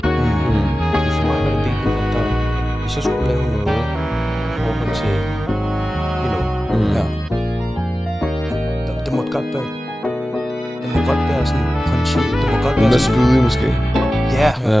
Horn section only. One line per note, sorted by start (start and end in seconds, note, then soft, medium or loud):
0.04 0.91 A#3 medium
0.04 0.91 C#4 medium
0.04 0.46 F#4 loud
0.77 0.92 G#4 loud
0.93 1.22 C#4 medium
0.93 1.21 G#4 loud
1.23 1.81 C#4 medium
1.23 1.66 G#4 loud
1.68 3.17 B3 medium
1.68 3.17 D#4 medium
1.68 3.20 F#4 medium
3.66 4.54 A#3 medium
3.66 3.95 C#4 medium
3.66 3.94 G4 medium
3.95 4.56 G3 medium
3.95 4.83 C#4 medium
3.95 4.57 E4 medium
4.56 4.86 G3 medium
4.56 4.86 A#3 medium
4.56 4.84 D#4 medium
4.85 5.45 G3 medium
4.85 5.45 A#3 medium
4.85 5.44 D#4 medium
5.48 7.12 C4 medium
5.48 7.12 D#4 medium
5.48 7.15 F#4 medium
10.96 11.82 B3 medium
10.96 11.71 D4 medium
10.96 11.38 G#4 medium
11.42 11.69 G#4 medium
11.72 12.45 D4 medium
11.72 12.15 A4 medium
12.16 12.31 A4 loud
12.32 12.47 B4 loud
12.46 12.75 B3 medium
12.46 12.75 D4 medium
12.46 12.77 G#4 medium
12.77 13.06 C#4 medium
12.77 13.06 E4 medium
12.77 13.07 G4 medium
13.07 13.93 C#4 medium
13.07 13.93 E4 medium
13.07 13.68 A4 medium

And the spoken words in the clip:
Mm. Men for mig var det vigtigt, at, der, at hvis jeg skulle lave noget i forhold til, you know, Mm. Ja. der, det må godt være, det må godt være sådan punchy, det må godt være Med sådan, spydig måske. Ja, Ja.